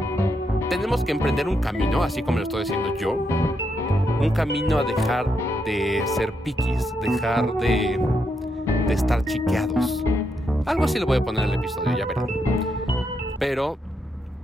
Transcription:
0.00 0.08 G2 soft
0.00 0.16 D4 medium
0.00 1.46 F#4 medium
0.00 0.16 F#4 medium
0.00 0.17 B4 medium
0.18 0.28 G2 loud
0.18 0.33 D4 medium
0.18 0.33 F#4 medium
0.18 0.32 C#5 medium
0.49 0.58 A1 loud
0.61 0.80 D4 medium
0.61 0.80 F#4 medium
0.61 0.81 B4 medium
0.79 0.83 B1 soft
0.90 1.04 B1 medium
1.20 1.35 D2 loud
1.20 1.39 D4 medium
1.20 1.40 F#4 medium
1.20 1.40 B4 loud
1.51 1.65 A#1 medium
1.75 1.80 E4 medium
1.80 2.04 A1 loud
1.80 1.99 C#4 medium
1.80 2.30 D4 medium
1.80 2.00 G4 medium
1.80 2.00 B4 loud
2.28 2.38 E2 loud
2.28 2.71 E4 loud
2.69 2.89 C#4 medium
2.69 3.55 G4 loud
2.69 2.89 G4 medium
2.69 2.90 B4 loud
3.19 3.23 E2 soft
3.29 3.44 E2 medium
3.29 3.49 C#4 medium
3.29 3.49 G4 medium
3.29 3.50 B4 loud
3.59 4.21 A4 medium
3.77 3.96 C#4 medium
3.77 3.96 G4 medium
3.77 3.96 B4 medium
3.90 4.04 G1 loud
4.07 4.17 A#1 medium
4.07 4.19 C#4 medium
4.07 4.18 G4 medium
4.07 4.18 B4 medium
4.20 4.43 A1 loud
4.20 4.34 C#5 medium
4.50 5.11 B4 loud
4.68 4.77 A1 medium
4.77 4.87 A2 soft
4.77 4.94 C#4 medium
4.77 4.95 G4 medium
4.77 4.95 B4 medium
4.96 5.07 A2 loud
4.96 5.12 C#4 medium
4.96 5.11 G4 medium
4.96 5.11 C#5 medium
5.10 6.26 A4 medium
5.26 5.36 B1 loud
5.38 5.59 C#4 medium
5.38 5.59 G4 medium
5.38 5.60 B4 loud
5.99 6.18 C#4 medium
5.99 6.19 G4 medium
5.99 6.19 B4 medium
6.58 6.82 B1 loud
6.58 7.04 A4 loud
7.05 7.16 B2 loud
7.05 7.49 A4 loud
7.19 7.26 B2 medium
7.37 7.46 B2 loud
7.48 8.29 F#4 loud
7.65 7.76 B1 medium
7.65 7.81 A3 medium
7.65 7.80 D#4 medium
7.65 7.80 G#4 medium
7.98 8.02 B1 soft
8.09 8.23 B1 medium
8.26 8.65 D#4 medium
8.67 8.82 A1 loud
8.67 8.87 A3 medium
8.67 8.99 D4 medium
8.67 8.87 D#4 loud
8.67 8.88 G#4 medium
8.86 8.96 C2 loud
8.98 9.21 B1 loud
8.98 9.12 D#4 medium
9.27 10.13 D#4 loud
9.46 9.56 F#2 loud
9.59 9.66 B2 soft
9.76 9.85 B2 loud
10.06 10.15 B1 medium
10.06 10.20 A3 medium
10.06 10.20 D#4 medium
10.06 10.20 G#4 medium
10.36 10.41 D2 soft
10.48 10.62 D2 medium
10.77 10.92 D#2 loud
10.77 11.33 F#4 medium
11.08 11.22 C2 loud
11.38 11.61 B1 loud
11.38 11.87 A4 loud
11.86 11.95 B2 loud
11.86 12.25 B4 loud
11.98 12.05 B2 soft
12.16 12.25 B2 medium
12.28 12.84 A4 loud
12.45 12.55 B1 loud
12.45 12.60 A3 medium
12.45 12.60 D#4 medium
12.45 12.59 G#4 medium
12.76 12.81 B1 soft
12.88 13.02 B1 medium
12.88 13.19 B4 loud
13.19 13.36 A4 medium

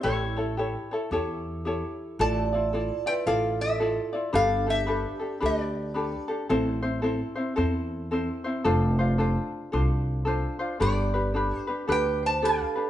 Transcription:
0.01 0.74 A1 loud
0.01 0.53 E4 medium
0.01 0.37 E4 medium
0.01 0.36 G4 medium
0.01 0.36 A4 medium
0.01 0.54 C#5 medium
0.01 0.35 C#5 medium
0.36 0.57 E4 soft
0.36 0.57 A4 medium
0.36 0.57 C#5 medium
0.57 0.92 E4 medium
0.57 0.91 G4 medium
0.57 0.92 A4 medium
0.57 0.90 C#5 medium
0.91 1.11 E4 soft
0.91 1.11 A4 soft
0.91 1.12 C#5 medium
1.11 1.81 E2 medium
1.11 1.66 E4 medium
1.11 1.64 G4 medium
1.11 1.66 A4 medium
1.11 1.66 C#5 medium
1.65 2.20 E4 medium
1.65 2.19 G4 medium
1.65 2.19 A4 medium
1.65 2.20 C#5 medium
2.19 2.89 A1 loud
2.19 2.53 E4 medium
2.19 2.53 F4 medium
2.19 2.52 A4 medium
2.19 3.03 D5 medium
2.19 2.51 D5 medium
2.19 3.06 A5 loud
2.53 2.73 E4 medium
2.53 2.73 F4 soft
2.53 2.72 D5 medium
2.73 3.06 E4 medium
2.73 3.07 F4 medium
2.73 3.06 A4 medium
2.73 3.05 D5 medium
3.06 3.26 E4 soft
3.06 3.26 F4 soft
3.06 3.17 B4 medium
3.06 3.26 D5 soft
3.06 3.12 G5 loud
3.26 3.97 A1 loud
3.26 3.80 E4 medium
3.26 3.79 F4 medium
3.26 3.79 A4 medium
3.26 3.59 A4 medium
3.26 3.81 D5 medium
3.26 3.61 F5 medium
3.61 4.11 A4 medium
3.61 4.11 E5 medium
3.80 4.13 E4 medium
3.80 4.14 F4 medium
3.80 4.12 A4 medium
3.80 4.12 D5 medium
4.13 4.33 E4 soft
4.13 4.32 F4 soft
4.13 4.33 D5 medium
4.33 5.04 G1 loud
4.33 4.67 D4 medium
4.33 4.66 G4 medium
4.33 4.65 A4 medium
4.33 4.66 A4 medium
4.33 4.67 B4 medium
4.33 4.70 F5 loud
4.67 4.86 D4 soft
4.67 4.86 G4 soft
4.67 5.39 G4 medium
4.67 4.87 A4 medium
4.67 5.45 E5 medium
4.87 5.20 D4 medium
4.87 5.20 G4 medium
4.87 5.18 A4 medium
4.87 5.21 B4 medium
5.20 5.40 D4 soft
5.20 5.40 G4 soft
5.20 5.41 A4 soft
5.40 6.12 D2 medium
5.40 5.94 D4 medium
5.40 5.94 G4 medium
5.40 6.26 G4 medium
5.40 5.96 A4 medium
5.40 5.93 B4 medium
5.46 6.27 D5 medium
5.94 6.29 D4 medium
5.94 6.28 G4 medium
5.94 6.27 A4 medium
5.94 6.29 B4 medium
6.28 6.50 D4 soft
6.28 6.50 G4 medium
6.28 6.48 A4 medium
6.49 7.20 A1 loud
6.49 6.83 C4 loud
6.49 6.83 E4 medium
6.49 6.82 A4 medium
6.49 6.81 C5 medium
6.83 7.01 C4 soft
6.83 7.02 E4 medium
6.83 7.02 C5 medium
7.02 7.37 C4 medium
7.02 7.36 E4 medium
7.02 7.35 A4 medium
7.02 7.34 C5 medium
7.36 7.55 C4 soft
7.36 7.56 E4 medium
7.36 7.55 C5 medium
7.56 8.28 E2 medium
7.56 8.11 C4 medium
7.56 8.11 E4 medium
7.56 8.11 A4 medium
7.56 8.13 C5 medium
8.11 8.45 C4 medium
8.11 8.44 E4 medium
8.11 8.44 A4 medium
8.11 8.43 C5 medium
8.44 8.64 C4 medium
8.44 8.65 E4 medium
8.44 8.64 C5 medium
8.64 9.35 F1 loud
8.64 8.99 D4 medium
8.64 8.99 F4 loud
8.64 8.99 A4 medium
8.64 8.98 C5 medium
8.99 9.17 D4 medium
8.99 9.18 F4 medium
8.99 9.19 C5 medium
9.18 9.73 D4 medium
9.18 9.72 F4 medium
9.18 9.72 A4 medium
9.18 9.72 C5 medium
9.72 10.43 C2 medium
9.72 10.26 D4 medium
9.72 10.26 F4 medium
9.72 10.25 A4 medium
9.72 10.25 C5 medium
10.25 10.60 D4 medium
10.25 10.59 F4 medium
10.25 10.60 A4 medium
10.25 10.58 C5 medium
10.59 10.79 D4 soft
10.59 10.80 F4 medium
10.59 10.79 C5 medium
10.80 11.51 G1 loud
10.80 11.14 D4 medium
10.80 11.14 G4 medium
10.80 11.85 G4 medium
10.80 11.13 A4 medium
10.80 11.13 B4 medium
10.80 11.59 D5 medium
11.14 11.33 D4 soft
11.14 11.35 G4 medium
11.14 11.33 B4 medium
11.34 11.68 D4 medium
11.34 11.67 G4 medium
11.34 11.67 A4 medium
11.34 11.66 B4 medium
11.59 11.92 C5 medium
11.67 11.87 D4 soft
11.67 11.87 G4 soft
11.67 11.87 B4 medium
11.88 12.59 D2 loud
11.88 12.42 D4 medium
11.88 12.43 G4 medium
11.88 12.41 A4 medium
11.88 12.43 B4 medium
11.88 12.21 B4 medium
11.92 12.25 G5 loud
12.23 12.42 C5 medium
12.23 12.45 A5 loud
12.42 12.76 D4 medium
12.42 12.75 G4 medium
12.42 12.75 A4 medium
12.42 12.90 A4 medium
12.42 12.74 B4 medium
12.42 12.90 F5 loud
12.76 12.90 D4 soft
12.76 12.90 G4 medium
12.76 12.90 B4 medium

